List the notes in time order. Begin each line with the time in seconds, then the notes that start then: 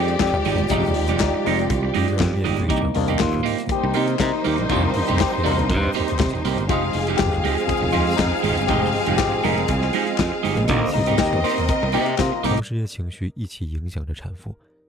Already playing: F2 F3 G#3 D#4 F4 G4 D5
0.08 muted clean electric guitar stroke, closed hi-hat
0.19 F2 G4, muted clean electric guitar stroke, kick, snare, clap, closed hi-hat
0.34 muted clean electric guitar stroke
0.45 G#1 G#3 D#4 G4, open hi-hat
0.58 G1, muted clean electric guitar stroke, closed hi-hat
0.69 F1 G3 G#3 D#4 G4, kick, closed hi-hat
0.84 muted clean electric guitar stroke
0.94 muted clean electric guitar stroke, open hi-hat
1.08 F1 G#3 D#4 G4, closed hi-hat
1.20 D#4, kick, snare, clap, closed hi-hat
1.34 muted clean electric guitar stroke
1.45 F1 G3 G#3 C4 D#4 G4, open hi-hat
1.59 muted clean electric guitar stroke, closed hi-hat
1.70 C2, muted clean electric guitar stroke, kick, closed hi-hat
1.83 muted clean electric guitar stroke
1.94 G#3 D#4 G4, open hi-hat
2.08 muted clean electric guitar stroke, closed hi-hat
2.19 F2, muted clean electric guitar stroke, kick, snare, clap, closed hi-hat
2.34 muted clean electric guitar stroke
2.44 G1 G#3 D#4 G4, open hi-hat
2.58 A#1, muted clean electric guitar stroke, closed hi-hat
2.69 C2 C3 D#3 G3 A#3 D#4 G4, kick, closed hi-hat
2.83 muted clean electric guitar stroke
2.95 C2 D#3 A#3 D4, muted clean electric guitar stroke, open hi-hat
3.08 A#3 D#4 G4, closed hi-hat
3.19 D#2 F4, kick, snare, clap, closed hi-hat
3.33 muted clean electric guitar stroke
3.43 A#3 D#4 G4, open hi-hat
3.58 muted clean electric guitar stroke, closed hi-hat
3.69 G3 D#4 G4 C5, muted clean electric guitar stroke, kick, closed hi-hat
3.83 C2, muted clean electric guitar stroke
3.94 C3 A#3 D#4 G4, open hi-hat
4.08 muted clean electric guitar stroke, closed hi-hat
4.19 C3 D#4, muted clean electric guitar stroke, kick, snare, clap, closed hi-hat
4.33 muted clean electric guitar stroke
4.44 D#2 A#3 D#4 G4, open hi-hat
4.58 A#1, muted clean electric guitar stroke, closed hi-hat
4.69 C2 D#3 A#3 C4 D4 D#4 F4 G4, kick, closed hi-hat
4.84 muted clean electric guitar stroke
4.94 muted clean electric guitar stroke, open hi-hat
5.08 C2 A#3 D#4 G4, closed hi-hat
5.19 G4, kick, snare, clap, closed hi-hat
5.32 muted clean electric guitar stroke
5.44 C2 D#3 A#3 D4 D#4 G4 A#4, open hi-hat
5.58 muted clean electric guitar stroke, closed hi-hat
5.70 G2, muted clean electric guitar stroke, kick, closed hi-hat
5.83 muted clean electric guitar stroke
5.94 A#3 D#4 G4, open hi-hat
6.08 muted clean electric guitar stroke, closed hi-hat
6.19 C3, muted clean electric guitar stroke, kick, snare, clap, closed hi-hat
6.34 muted clean electric guitar stroke
6.45 C2 A#3 D#4 G4, open hi-hat
6.58 G1, muted clean electric guitar stroke, closed hi-hat
6.68 F1 F3 G#3 C4 D#4 F4 G4 G#4 D#5 F5, kick, closed hi-hat
6.84 muted clean electric guitar stroke
6.93 F1, muted clean electric guitar stroke, open hi-hat
7.07 G#3 D#4 G4, closed hi-hat
7.17 G1 G4, kick, snare, clap, closed hi-hat
7.32 muted clean electric guitar stroke
7.44 G#3 D#4 G4, open hi-hat
7.57 muted clean electric guitar stroke, closed hi-hat
7.67 G#4, muted clean electric guitar stroke, kick, closed hi-hat
7.82 F1, muted clean electric guitar stroke
7.92 F2 G#3 D#4 F4 G4, open hi-hat
8.06 muted clean electric guitar stroke, closed hi-hat
8.17 F2 D#4, muted clean electric guitar stroke, kick, snare, clap, closed hi-hat
8.32 muted clean electric guitar stroke
8.43 G#1 G#3 D#4 G4, open hi-hat
8.57 G1, muted clean electric guitar stroke, closed hi-hat
8.67 F1 F3 G#3 D#4 F4 G4, kick, closed hi-hat
8.71 G4
8.82 muted clean electric guitar stroke
8.93 muted clean electric guitar stroke, open hi-hat
9.06 F1 G#3 D#4 G4, closed hi-hat
9.17 G4, kick, snare, clap, closed hi-hat
9.32 muted clean electric guitar stroke
9.44 F1 G3 G#3 D#4 G4 A#4, open hi-hat
9.57 muted clean electric guitar stroke, closed hi-hat
9.68 C2, muted clean electric guitar stroke, kick, closed hi-hat
9.82 muted clean electric guitar stroke, snare
9.93 G#3 D#4 G4, open hi-hat
10.06 muted clean electric guitar stroke, closed hi-hat
10.18 F2, muted clean electric guitar stroke, kick, snare, clap, closed hi-hat
10.32 muted clean electric guitar stroke
10.43 G1 G#3 D#4 G4, open hi-hat
10.57 A#1, muted clean electric guitar stroke, closed hi-hat
10.68 C2 C3 D3 D#3 A#3 C4 D#4 G4 A#4 D#5, kick, closed hi-hat
10.82 muted clean electric guitar stroke
10.93 C2 D#4, muted clean electric guitar stroke, open hi-hat
11.06 A#3 D#4 G4, closed hi-hat
11.18 D#2 G4, kick, snare, clap, closed hi-hat
11.33 muted clean electric guitar stroke
11.44 A#3 D#4 G4 C5, open hi-hat
11.58 muted clean electric guitar stroke, closed hi-hat
11.69 A#4, muted clean electric guitar stroke, kick, closed hi-hat
11.83 C2, muted clean electric guitar stroke
11.92 C3 A#3 D#4 G4, open hi-hat
12.06 muted clean electric guitar stroke, closed hi-hat
12.18 C3 F4, muted clean electric guitar stroke, kick, snare, clap, closed hi-hat
12.32 muted clean electric guitar stroke
12.44 C2 A#3 D#4 G4, open hi-hat
12.57 closed hi-hat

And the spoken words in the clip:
产后妻子无人照顾，一个要面对产后抑郁的可能性，还要不分黑夜白天照顾小孩，同时买菜做饭、洗衣服、打扫卫生自己完成。那么这一切都需要钱，同时也情绪一起影响着产妇，